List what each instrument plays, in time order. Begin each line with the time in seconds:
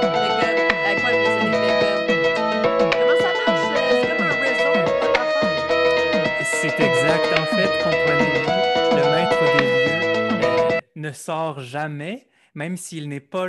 Already playing: sub bass A1
0.02 twelve-string acoustic guitar E3, mid tom, open hi-hat, cabasa
0.14 twelve-string acoustic guitar A3, violin F#5, cabasa
0.29 sub bass C#2, twelve-string acoustic guitar A3, open hi-hat
0.42 twelve-string acoustic guitar E3, violin E5, kick, cabasa
0.57 twelve-string acoustic guitar E3, cabasa
0.69 twelve-string acoustic guitar E3, finger snap, mid tom, open hi-hat, cabasa
0.86 open hi-hat
0.97 sub bass A2, twelve-string acoustic guitar E3, kick, cabasa
1.12 twelve-string acoustic guitar E3, open hi-hat
1.25 twelve-string acoustic guitar A3, open hi-hat, cabasa
1.41 twelve-string acoustic guitar A3, mid tom, open hi-hat
1.52 twelve-string acoustic guitar E3, violin D#5, cabasa
1.68 sub bass A1, twelve-string acoustic guitar E3, open hi-hat, cabasa
1.80 sub bass A1, twelve-string acoustic guitar E3, kick, open hi-hat, cabasa
1.97 open hi-hat
2.08 sub bass A1, twelve-string acoustic guitar E3, violin E5, mid tom, cabasa
2.24 twelve-string acoustic guitar E3, open hi-hat, cabasa
2.36 twelve-string acoustic guitar A3, violin D#5, open hi-hat, cabasa
2.51 sub bass C#2, twelve-string acoustic guitar A3, open hi-hat
2.64 twelve-string acoustic guitar E3, violin C#5, kick
2.79 twelve-string acoustic guitar E3, mid tom, open hi-hat, cabasa
2.91 twelve-string acoustic guitar E3, violin B4, finger snap, open hi-hat, cabasa
3.08 open hi-hat
3.11 open hi-hat
3.16 twelve-string acoustic guitar E4, open hi-hat
3.19 kick, open hi-hat, cabasa
3.25 open hi-hat
3.29 open hi-hat
3.35 twelve-string acoustic guitar A4, open hi-hat, cabasa
3.47 twelve-string acoustic guitar E4, mid tom, open hi-hat, cabasa
3.62 twelve-string acoustic guitar A3, kick, open hi-hat
3.75 sub bass A1, twelve-string acoustic guitar E3, violin D#5, cabasa
3.90 twelve-string acoustic guitar B3, open hi-hat, cabasa
4.03 sub bass E1, twelve-string acoustic guitar D#3, violin E5, kick, open hi-hat, cabasa
4.19 mid tom, open hi-hat
4.30 sub bass E1, twelve-string acoustic guitar D#3, kick, cabasa
4.46 twelve-string acoustic guitar D#3, open hi-hat, cabasa
4.58 twelve-string acoustic guitar E3, open hi-hat, cabasa
4.74 sub bass G#1, twelve-string acoustic guitar E3, mid tom, open hi-hat
4.86 twelve-string acoustic guitar D#3, violin C#5, kick, cabasa
5.02 twelve-string acoustic guitar D#3, cabasa
5.14 twelve-string acoustic guitar D#3, violin D#5, finger snap, open hi-hat, cabasa
5.31 open hi-hat
5.41 sub bass E2, twelve-string acoustic guitar D#3, kick, mid tom, cabasa
5.57 twelve-string acoustic guitar D#3, open hi-hat, cabasa
5.69 twelve-string acoustic guitar E3, violin D#5, open hi-hat, cabasa
5.85 twelve-string acoustic guitar E3, open hi-hat
5.97 twelve-string acoustic guitar D#3, cabasa
6.13 sub bass E1, twelve-string acoustic guitar D#3, mid tom, open hi-hat, cabasa
6.24 sub bass E1, twelve-string acoustic guitar D#3, violin E5, kick, open hi-hat, cabasa
6.41 open hi-hat
6.52 sub bass E1, twelve-string acoustic guitar D#3, cabasa
6.68 twelve-string acoustic guitar D#3, open hi-hat, cabasa
6.80 twelve-string acoustic guitar E3, violin E5, mid tom, open hi-hat, cabasa
6.96 sub bass G#1, twelve-string acoustic guitar E3, open hi-hat
7.08 twelve-string acoustic guitar D#3, violin D#5, kick, cabasa
7.24 twelve-string acoustic guitar D#3, open hi-hat, cabasa
7.36 twelve-string acoustic guitar D#3, finger snap, open hi-hat, cabasa
7.52 mid tom, open hi-hat
7.64 sub bass E2, twelve-string acoustic guitar D#3, kick, cabasa
7.79 twelve-string acoustic guitar D#3, open hi-hat, cabasa
7.91 twelve-string acoustic guitar E3, violin E5, open hi-hat, cabasa
8.07 twelve-string acoustic guitar E3, open hi-hat
8.19 twelve-string acoustic guitar D#3, mid tom, cabasa
8.35 sub bass E1, twelve-string acoustic guitar D#3, open hi-hat, cabasa
8.44 twelve-string acoustic guitar E3, violin F#5, kick, open hi-hat
8.48 sub bass A1, open hi-hat, cabasa
8.53 open hi-hat
8.64 open hi-hat
8.75 sub bass A1, twelve-string acoustic guitar E3, kick, cabasa
8.84 cabasa
8.91 twelve-string acoustic guitar E3, mid tom, open hi-hat, cabasa
8.98 cabasa
9.03 twelve-string acoustic guitar A3, violin F#5, open hi-hat, cabasa
9.18 sub bass C#2, twelve-string acoustic guitar A3, open hi-hat
9.30 twelve-string acoustic guitar E3, violin E5, kick, cabasa
9.46 twelve-string acoustic guitar E3, open hi-hat, cabasa
9.58 twelve-string acoustic guitar E3, finger snap, mid tom, open hi-hat, cabasa
9.61 mid tom
9.64 mid tom
9.67 mid tom
9.72 mid tom, open hi-hat
9.86 sub bass A2, twelve-string acoustic guitar E3, kick, cabasa
10.02 twelve-string acoustic guitar E3, open hi-hat, cabasa
10.14 twelve-string acoustic guitar A3, open hi-hat, cabasa
10.29 twelve-string acoustic guitar A3, mid tom, open hi-hat
10.42 twelve-string acoustic guitar E3, violin D#5, cabasa
10.57 sub bass A1, twelve-string acoustic guitar E3, open hi-hat, cabasa
10.69 sub bass A1, twelve-string acoustic guitar E3, violin E5, kick, open hi-hat, cabasa